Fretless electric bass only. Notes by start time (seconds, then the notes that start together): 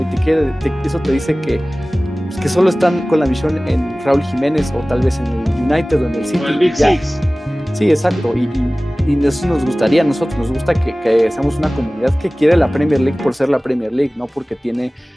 Already playing: F#2
0.17 muted fretless electric bass stroke
0.40 F#1
0.61 C#2
1.28 D#3
1.49 C#2
1.93 F#2
2.37 F#2
3.25 C#2
3.49 F#2
4.14 F#2
4.37 muted fretless electric bass stroke
4.58 F#1
5.02 C#2
5.46 C#2
5.90 C#2
6.79 G#1
7.02 C#2
7.46 C#3
7.67 G#2
8.34 A#2
8.55 G#1
8.99 C#2
9.43 C#2
10.31 G#1
10.55 C#2
11.43 C#2
11.64 C#2
12.52 F#2
12.96 F#2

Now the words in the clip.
Y te quiere, eso te dice que, pues, que solo están con la visión en Raúl Jiménez o tal vez en el United o en el City. el Big Six. Sí, exacto. Y, y, eso nos gustaría a nosotros, nos gusta que, que seamos una comunidad que quiere la Premier League por ser la Premier League, no porque tiene